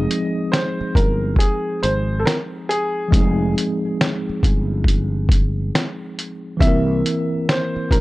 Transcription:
Already playing: F3 G#3 C4 D#4 G#4 D#5
0.11 closed hi-hat
0.52 C5, snare, closed hi-hat
0.81 muted fretless electric bass stroke
0.95 G1 A#4, kick, closed hi-hat
1.36 G#4, kick
1.40 closed hi-hat
1.83 G#1 C5, closed hi-hat
2.20 A4
2.25 A#4, snare, closed hi-hat
2.69 G#4, closed hi-hat
3.08 F3 G#3
3.12 F1 C4 D#4, kick, closed hi-hat
3.18 G#4
3.58 closed hi-hat
4.01 snare, closed hi-hat
4.29 muted fretless electric bass stroke
4.43 G1, kick, closed hi-hat
4.84 kick
4.88 closed hi-hat
5.29 kick, closed hi-hat
5.75 snare, closed hi-hat
6.19 closed hi-hat
6.57 C2 E3 A#3 E5, kick
6.62 C4 E4, closed hi-hat
6.67 A#4
7.06 closed hi-hat
7.49 C5, snare, closed hi-hat
7.76 muted fretless electric bass stroke
7.91 A#1 A#4, kick, closed hi-hat

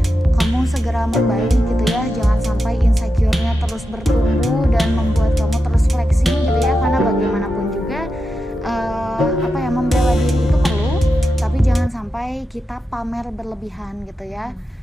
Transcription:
Already playing: F2 D3 D4 E4 F4 C5
0.04 closed hi-hat
0.25 D2, kick
0.40 snare, closed hi-hat
0.76 closed hi-hat
1.13 A#2 A#3 D4 A4 C5, closed hi-hat
1.50 A#1, kick, closed hi-hat
1.87 snare, closed hi-hat
2.23 A#1, kick, closed hi-hat
2.44 closed hi-hat
2.60 closed hi-hat
2.81 A#1, kick
2.97 closed hi-hat
3.17 D2, kick
3.33 snare, closed hi-hat
3.69 closed hi-hat
4.05 D2 D3 D4 E4 F4 C5, kick, closed hi-hat
4.43 D3, closed hi-hat
4.64 D2, kick
4.80 snare, closed hi-hat
5.16 D2, kick, closed hi-hat
5.37 closed hi-hat
5.53 closed hi-hat
5.74 D2, kick
5.90 closed hi-hat
6.10 D2, kick
6.26 F4 D5, snare, closed hi-hat
6.48 A4 F5
6.62 G5, closed hi-hat
6.84 C5 A5
6.98 G3 D4 F4 A4 A#4
9.18 D#3 D#4 F4 F#4 C#5
9.91 D2 D3 D4 E4 F4 C5, kick, closed hi-hat, crash
10.29 closed hi-hat
10.49 D2, kick
10.65 snare, closed hi-hat
11.01 D2, kick, closed hi-hat
11.23 closed hi-hat
11.38 closed hi-hat
11.59 F2, kick
11.75 closed hi-hat

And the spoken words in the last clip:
kamu segera membaik gitu ya. Jangan sampai insecure-nya terus bertumbuh dan membuat kamu terus flexing gitu ya. Karena bagaimanapun juga uh, apa ya membela diri itu perlu. Tapi jangan sampai kita pamer berlebihan gitu ya.